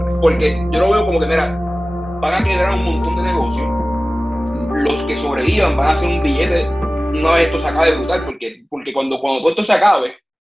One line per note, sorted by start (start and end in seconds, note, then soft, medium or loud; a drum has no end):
0.00 2.39 C2 medium
0.00 2.43 F3 medium
0.00 2.36 C4 medium
0.00 2.37 D4 medium
0.00 2.39 F4 medium
0.00 2.43 F4 medium
0.00 2.40 G#4 medium
0.00 2.41 C5 medium
0.13 ride medium
0.13 shaker medium
0.38 snare soft
0.53 ride medium
0.73 2.95 F5 medium
0.73 snare soft
0.90 ride medium
1.28 ride medium
1.65 ride medium
1.65 shaker medium
2.04 ride medium
2.39 5.42 C2 medium
2.39 8.30 A#3 medium
2.39 8.30 D4 medium
2.39 3.01 A#4 medium
2.39 ride medium
2.44 8.30 F4 medium
2.44 8.30 G4 medium
2.81 ride medium
3.02 5.84 A#4 medium
3.18 ride medium
3.18 shaker medium
3.41 snare soft
3.56 6.20 C5 medium
3.56 ride medium
3.79 snare soft
3.94 ride medium
4.32 ride medium
4.69 5.83 G4 medium
4.69 ride medium
4.69 shaker medium
5.07 ride medium
5.45 8.30 C2 medium
5.45 ride medium
5.83 8.30 G4 medium
5.83 ride medium
6.22 ride medium
6.22 shaker medium
6.45 snare soft
6.59 ride medium
6.82 8.30 D5 medium
6.82 snare soft
6.97 ride medium
7.36 ride medium
7.72 ride medium
7.72 shaker medium
8.12 ride medium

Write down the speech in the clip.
porque yo lo veo como que, mira, van a quebrar un montón de negocios, Mm. los que sobrevivan van a hacer un billete una vez esto se acabe brutal, porque, porque cuando, cuando todo esto se acabe